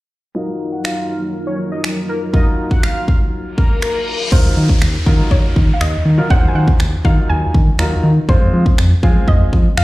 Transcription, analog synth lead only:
0.35 D#5
0.72 F#5
0.85 F5
1.10 F5
1.47 C#5
1.72 D#5
2.09 A#4
2.34 D#5
2.71 F#5
2.83 F5
3.08 F5
3.58 A#4
3.82 A#4

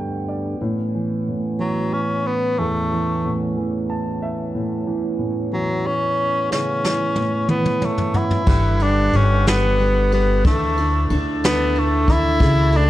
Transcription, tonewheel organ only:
Already playing: G2 D3 G3 B3
0.61 A2 E3 C#4
8.49 D3 G4 B4 F#5
10.45 E4 A4 D5 A5
12.40 F#4 C#5 A5

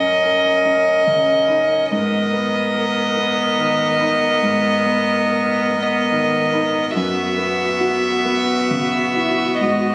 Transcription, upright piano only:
Already playing: F#2 C#4
0.24 A#4
0.65 C#4
1.07 C#3
1.48 D#4
1.91 G#2
2.33 B3
2.74 A#4
3.17 B3
3.59 D#3
4.01 D#4
4.42 G#2
4.86 B3
5.26 A#4
5.70 B3
6.11 D#3
6.54 D#4
6.95 F#2
7.38 B3
7.80 F#4
8.25 B3
8.70 C#3
9.16 E4
9.61 G#2

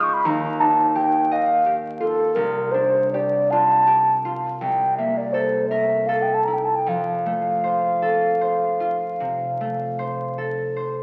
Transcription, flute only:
0.03 C#6
0.13 B5
0.25 A#5
0.60 A5
0.96 G5
1.33 F5
2.00 A4
2.35 A#4
2.71 C5
3.12 D5
3.51 A5
4.61 G5
4.97 E5
5.17 D5
5.33 C5
5.69 E5
6.07 F5
6.22 G5
6.34 A5
6.44 A#5
6.53 G5
6.64 A5
6.76 G5
6.89 F5

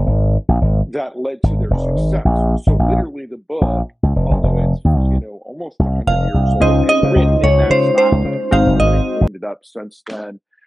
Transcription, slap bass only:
0.07 G#1
0.48 A#1
0.61 G#1
1.43 G#1
1.70 F1
1.98 G#1
2.25 A#1
2.66 G#1
2.79 A#1
3.61 A#1
4.03 C#2
4.16 F1
4.30 F#1
4.43 F1
4.85 D#2
4.97 C2
5.79 C2
6.07 F1
6.34 C2
6.61 C#2
7.03 C#3
7.16 C#2
7.43 C#2
7.70 C#3
8.12 C#2
8.25 C#3
8.52 G#1
8.66 F#1
8.79 G#1
9.21 G#1

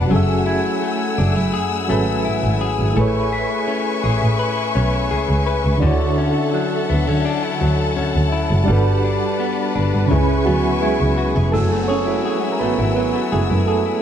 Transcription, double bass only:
0.12 F#1
1.19 F#1
1.37 F#2
1.90 G#1
2.26 G#1
2.44 G#1
2.79 G#1
2.97 A1
4.04 A1
4.22 A2
4.76 B1
5.11 C#2
5.29 C#2
5.65 C#2
5.83 D2
6.90 D2
7.08 D3
7.62 D2
7.98 D2
8.15 D2
8.51 F#1
8.69 G1
9.76 G1
9.94 G2
10.12 C#2
10.48 D2
10.83 C#2
11.01 C#2
11.36 F1
11.54 F#1
12.61 G#1
12.79 G#1
13.33 F#1
13.51 F#2

